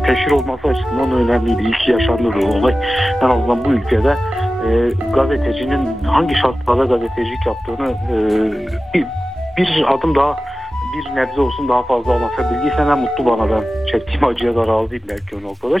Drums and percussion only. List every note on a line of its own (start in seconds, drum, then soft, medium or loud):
0.31 bombo low medium
0.65 bombo low medium
0.99 bombo rim soft
1.15 bombo low medium
1.32 bombo low medium
1.65 bombo rim medium
1.99 bombo low medium
2.33 bombo rim medium
2.48 bombo low medium
2.65 bombo low medium
2.99 bombo rim medium
3.32 bombo low medium
3.65 bombo rim medium
3.82 bombo low medium
3.98 bombo low medium
4.32 bombo rim medium
4.66 bombo low medium
5.01 bombo rim medium
5.18 bombo low medium
5.35 bombo low medium
5.68 bombo low medium
6.01 bombo low medium
6.35 bombo rim medium
6.52 bombo low medium
6.68 bombo low medium
7.01 bombo rim soft
7.35 bombo low medium
7.69 bombo rim soft
8.02 bombo low medium
8.36 bombo rim soft
8.68 bombo low medium
9.02 bombo rim soft
9.36 bombo low soft
9.70 bombo rim soft
10.04 bombo low medium
10.38 bombo rim soft
10.71 bombo low medium
11.06 bombo rim soft
11.38 bombo low medium
11.72 bombo rim medium
12.05 bombo low medium
12.39 bombo low medium
12.73 bombo low medium
13.06 bombo rim medium
13.40 bombo low medium
13.74 bombo low medium
14.07 bombo low medium
14.41 bombo rim soft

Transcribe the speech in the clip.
Teşhir olması açısından önemliydi. İlk yaşandı bu olay. En azından bu ülkede e, gazetecinin hangi şartlarda gazetecilik yaptığını e, bir, bir adım daha bir nebze olsun daha fazla anlatabildiyse ne mutlu bana ben. Çektiğim acıya da razıyım belki o noktada.